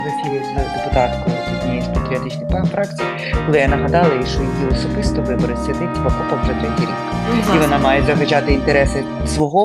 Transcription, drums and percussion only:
0.09 closed hi-hat
0.24 closed hi-hat
0.44 closed hi-hat
0.58 kick, closed hi-hat
0.77 closed hi-hat
0.92 kick, closed hi-hat
1.13 closed hi-hat
1.27 snare
1.46 closed hi-hat
1.61 closed hi-hat
1.81 snare, closed hi-hat
1.95 kick, closed hi-hat
2.15 closed hi-hat
2.30 closed hi-hat
2.49 kick, closed hi-hat
2.64 snare
2.84 closed hi-hat
2.99 closed hi-hat
3.19 closed hi-hat
3.33 kick, closed hi-hat
3.53 closed hi-hat
3.67 kick, closed hi-hat
3.88 closed hi-hat
4.03 snare
4.22 closed hi-hat
4.36 kick, open hi-hat
4.56 snare, closed hi-hat
4.70 kick, crash
4.90 closed hi-hat
5.05 kick, closed hi-hat
5.25 closed hi-hat
5.39 snare, closed hi-hat
5.74 closed hi-hat
5.94 closed hi-hat
6.09 kick, closed hi-hat
6.29 closed hi-hat
6.43 kick, closed hi-hat
6.64 closed hi-hat
6.77 snare, closed hi-hat
6.97 closed hi-hat
7.12 open hi-hat
7.31 snare, closed hi-hat
7.46 closed hi-hat
7.66 closed hi-hat
7.81 closed hi-hat
8.01 kick, closed hi-hat
8.15 snare, closed hi-hat
8.35 closed hi-hat
8.50 kick, closed hi-hat
8.70 closed hi-hat
8.84 kick

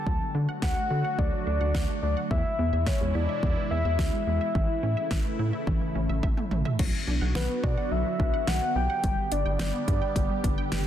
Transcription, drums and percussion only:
0.07 kick
0.62 kick, snare
1.19 kick
1.75 kick, snare
2.31 kick
2.87 kick, snare
3.43 kick
3.99 kick, snare
4.55 kick
5.11 kick, snare
5.67 kick
6.23 kick, high tom
6.37 mid tom
6.51 mid tom
6.65 floor tom
6.79 kick, crash
7.35 snare
7.64 kick
8.20 kick
8.47 snare
9.04 kick, closed hi-hat
9.32 closed hi-hat
9.59 snare, closed hi-hat
9.88 kick, closed hi-hat
10.16 kick, closed hi-hat
10.44 kick, closed hi-hat
10.72 snare, closed hi-hat

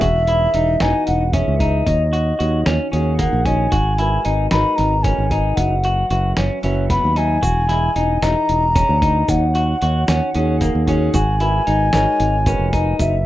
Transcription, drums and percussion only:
0.01 kick, closed hi-hat
0.27 closed hi-hat
0.54 closed hi-hat
0.80 snare, closed hi-hat
1.07 closed hi-hat
1.33 kick, closed hi-hat
1.60 kick, closed hi-hat
1.87 kick, closed hi-hat
2.13 closed hi-hat
2.40 closed hi-hat
2.66 snare, closed hi-hat
2.93 closed hi-hat
3.19 kick, closed hi-hat
3.46 kick, closed hi-hat
3.72 kick, closed hi-hat
3.98 closed hi-hat
4.25 closed hi-hat
4.51 snare, closed hi-hat
4.78 snare, closed hi-hat
5.04 kick, closed hi-hat
5.31 kick, closed hi-hat
5.57 kick, closed hi-hat
5.84 closed hi-hat
6.10 closed hi-hat
6.37 snare, closed hi-hat
6.63 closed hi-hat
6.90 kick, snare, closed hi-hat
7.16 closed hi-hat
7.43 kick, closed hi-hat, shaker
7.69 snare, closed hi-hat
7.96 closed hi-hat
8.22 snare, closed hi-hat, shaker
8.49 closed hi-hat
8.76 kick, closed hi-hat, shaker
9.02 kick, closed hi-hat, shaker
9.29 kick, closed hi-hat, shaker
9.55 closed hi-hat
9.82 closed hi-hat
10.08 snare, closed hi-hat, shaker
10.34 closed hi-hat
10.61 kick, closed hi-hat, shaker
10.88 kick, closed hi-hat, shaker
11.14 kick, closed hi-hat, shaker
11.40 closed hi-hat
11.67 closed hi-hat
11.93 snare, closed hi-hat, shaker
12.20 closed hi-hat
12.46 kick, closed hi-hat, shaker
12.73 kick, closed hi-hat, shaker
12.99 kick, closed hi-hat, shaker

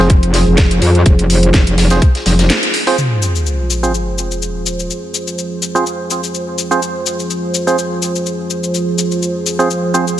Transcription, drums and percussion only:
0.10 kick, closed hi-hat
0.23 closed hi-hat
0.34 snare, closed hi-hat, open hi-hat
0.57 kick, snare, closed hi-hat
0.71 closed hi-hat
0.82 closed hi-hat, open hi-hat
0.95 closed hi-hat
1.06 kick, closed hi-hat
1.19 closed hi-hat
1.30 closed hi-hat, open hi-hat
1.43 closed hi-hat
1.54 kick, snare, closed hi-hat
1.67 closed hi-hat
1.78 snare, closed hi-hat, open hi-hat
1.90 snare, closed hi-hat
2.02 kick, closed hi-hat
2.15 snare, closed hi-hat
2.26 snare, closed hi-hat, open hi-hat
2.39 snare, closed hi-hat
2.50 snare, closed hi-hat
2.63 snare, closed hi-hat
2.74 closed hi-hat, open hi-hat
2.87 open hi-hat
2.98 cabasa
3.22 cabasa
3.35 cabasa
3.46 cabasa
3.70 cabasa
3.83 cabasa
3.94 cabasa
4.18 cabasa
4.31 cabasa
4.42 cabasa
4.66 cabasa
4.79 cabasa
4.90 cabasa
5.14 cabasa
5.28 cabasa
5.38 cabasa
5.62 cabasa
5.75 cabasa
5.86 cabasa
6.11 cabasa
6.24 cabasa
6.34 cabasa
6.58 cabasa
6.71 cabasa
6.82 cabasa
7.06 cabasa
7.20 cabasa
7.30 cabasa
7.54 cabasa
7.67 cabasa
7.78 cabasa
8.02 cabasa
8.15 cabasa
8.26 cabasa
8.50 cabasa
8.63 cabasa
8.74 cabasa
8.98 cabasa
9.12 cabasa
9.22 cabasa
9.46 cabasa
9.60 cabasa
9.70 cabasa
9.94 cabasa
10.07 cabasa

